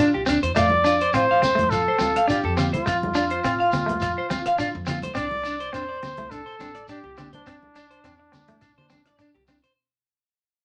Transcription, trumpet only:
0.00 0.29 F4 medium
0.56 1.16 D5 loud
1.14 1.72 C5 loud
1.70 2.28 A4 medium
2.29 2.70 G4 medium
2.73 4.84 F4 medium
5.15 5.75 D5 loud
5.73 6.32 C5 medium
6.31 6.89 A4 loud
6.89 7.30 G4 medium
7.35 9.45 D4 medium

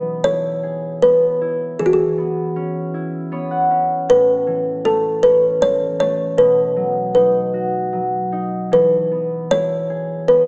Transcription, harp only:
0.00 1.78 E3 medium
0.00 1.02 B3 soft
0.00 0.28 F#5 medium
0.24 1.41 E4 soft
0.63 2.91 G#4 soft
1.03 2.17 B3 soft
1.41 2.94 E4 soft
1.79 4.13 E3 medium
2.18 3.31 B3 soft
2.56 3.70 C#4 soft
2.94 5.55 E4 soft
3.32 6.42 B3 soft
3.32 5.23 C#5 medium
3.51 5.12 F#5 medium
3.71 5.22 C#4 soft
4.09 6.42 A2 medium
4.47 5.60 E3 soft
4.84 5.99 A3 soft
5.23 8.13 C#4 soft
5.61 6.42 E3 soft
5.99 9.32 A3 soft
6.37 8.77 B2 medium
6.76 7.91 F#3 soft
7.15 8.32 D#4 soft
7.54 9.97 F#4 soft
7.93 8.77 F#3 soft
8.32 8.78 D#4 soft
8.71 10.48 E3 medium
9.11 10.28 B3 soft
9.50 10.48 E4 medium
9.90 10.48 G#4 soft
10.28 10.48 B3 soft

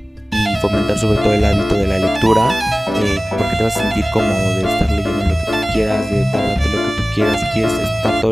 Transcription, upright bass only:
0.54 0.66 D2 medium
0.96 1.08 A1 medium
1.39 1.52 D2 medium
1.81 1.94 D2 medium
2.24 2.37 E2 medium
2.66 2.80 B1 medium
3.11 3.23 E2 medium
3.52 3.66 E2 medium
3.95 4.09 D2 medium
4.38 4.52 A1 medium
4.83 4.96 D2 medium
5.25 5.39 E2 medium
5.69 5.82 A1 medium
6.12 6.25 C2 medium
6.56 6.68 D2 loud
6.98 7.11 A1 medium
7.42 7.54 D2 medium
7.84 7.96 A1 medium

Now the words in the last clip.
y fomentar sobre todo el hábito de la lectura. Eh, porque te vas a sentir cómodo de estar leyendo lo que tú quieras, de tardarte lo que tú quieras, quieres estar todo